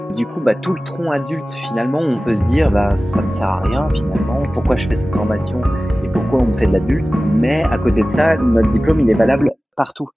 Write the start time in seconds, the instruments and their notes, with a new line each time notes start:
Already playing: clean electric guitar D#3 F#4 C#5, upright piano C#6
0.17 clean electric guitar B4
0.29 clean electric guitar C#5
0.41 clean electric guitar C#3
0.66 clean electric guitar C#3, upright piano C#6
0.91 clean electric guitar G#4
1.16 clean electric guitar C#5
1.40 clean electric guitar G#4
1.63 clean electric guitar C#5, upright piano G#5
1.90 clean electric guitar G#4
2.15 clean electric guitar C#5, snare
2.28 high tom
2.40 clean electric guitar G#4, mid tom
2.53 floor tom
2.65 picked electric bass F#1, clean electric guitar F#3, steel-string acoustic guitar F#3 C#4 D#4 A#4, reed electric piano C#4 D#4 F#4 A#4, kick, ride, tambourine
2.91 steel-string acoustic guitar C#4 D#4 A#4, clean electric guitar A#4, kick, ride, tambourine
3.13 steel-string acoustic guitar F#3 C#4 D#4 A#4, clean electric guitar C#5, upright piano C#6, snare, ride, tambourine
3.41 steel-string acoustic guitar C#4 D#4 A#4, clean electric guitar A#4, ride, tambourine
3.63 picked electric bass C#2, steel-string acoustic guitar F#3 C#4 D#4, clean electric guitar B4, upright piano D#6, kick, ride, tambourine
3.67 steel-string acoustic guitar A#4
3.78 clean electric guitar C#5
3.90 picked electric bass D#2, steel-string acoustic guitar C#4 D#4 A#4, clean electric guitar A#4, kick, ride, tambourine
4.15 picked electric bass C#2, steel-string acoustic guitar F#3 C#4 D#4 A#4, clean electric guitar C#5, snare, ride, tambourine
4.39 picked electric bass F1, steel-string acoustic guitar C#4 D#4 A#4, clean electric guitar G#4, ride, tambourine
4.52 clean electric guitar A#4
4.65 picked electric bass F#1, clean electric guitar F#3, steel-string acoustic guitar F#3 C#4 D#4 A#4, reed electric piano C#4 D#4 F#4 A#4, kick, ride, tambourine
4.90 steel-string acoustic guitar C#4 D#4 A#4, clean electric guitar A#4, kick, ride, tambourine
5.13 steel-string acoustic guitar F#3 C#4 D#4 A#4, clean electric guitar C#5, upright piano C#6, snare, ride, tambourine
5.39 picked electric bass F#1, steel-string acoustic guitar C#4 D#4 A#4, clean electric guitar G#4, ride
5.51 clean electric guitar A#4
5.63 picked electric bass F#2, steel-string acoustic guitar F#3 C#4, clean electric guitar C#5, upright piano D#6, kick, ride, tambourine
5.67 steel-string acoustic guitar D#4 A#4
5.89 picked electric bass F#1, steel-string acoustic guitar C#4 D#4 A#4, clean electric guitar A#4, kick, ride, tambourine
6.14 picked electric bass A#1, steel-string acoustic guitar F#3 C#4 D#4 A#4, clean electric guitar C#5, snare, ride, tambourine
6.38 picked electric bass C#2, reed electric piano C#4 D#4 F#4 A#4, steel-string acoustic guitar C#4 D#4 A#4, clean electric guitar A#4, kick, ride, tambourine
6.63 picked electric bass D#2, clean electric guitar D#3, steel-string acoustic guitar D#3 F#3 C#4 D#4 A#4, reed electric piano C#4 D#4 F#4 A#4, kick, ride, tambourine
6.89 steel-string acoustic guitar C#4 D#4 A#4, clean electric guitar F#4, kick, ride, tambourine
7.12 steel-string acoustic guitar D#3 F#3 C#4 D#4 A#4, clean electric guitar C#5, upright piano C#6, snare, ride, tambourine
7.40 steel-string acoustic guitar C#4 D#4 A#4, clean electric guitar F#4, ride, tambourine
7.64 picked electric bass F#2, steel-string acoustic guitar F#3 C#4 D#4 A#4, clean electric guitar C#5, upright piano D#6, kick, ride, tambourine
7.89 picked electric bass G#2, steel-string acoustic guitar C#4 D#4 A#4, clean electric guitar F#4, kick, ride, tambourine
8.01 upright piano C#6
8.14 picked electric bass F#2, steel-string acoustic guitar D#3 F#3 C#4 D#4 A#4, clean electric guitar C#5, snare, ride, tambourine
8.38 picked electric bass C#2, clean electric guitar C#3, steel-string acoustic guitar B3 F4 G#4, reed electric piano C#4 F4 G#4 B4, upright piano D#6, ride, tambourine
8.63 picked electric bass C#2, steel-string acoustic guitar C#3 G#3 B3 F4 G#4, clean electric guitar C#3, upright piano C#6, kick, ride, tambourine
8.89 steel-string acoustic guitar B3 F4 G#4, clean electric guitar F4, kick, ride, tambourine
9.14 steel-string acoustic guitar C#3 G#3 B3 F4 G#4, clean electric guitar B4, snare, ride, tambourine
9.39 picked electric bass B2, steel-string acoustic guitar B3 F4 G#4, clean electric guitar F4, ride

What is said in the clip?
Du coup, bah, tout le tronc adulte, finalement, on peut se dire, bah, ça me sert à rien, finalement. Pourquoi je fais cette formation et pourquoi on me fait de l'adulte? Mais à côté de ça, notre diplôme, il est valable partout.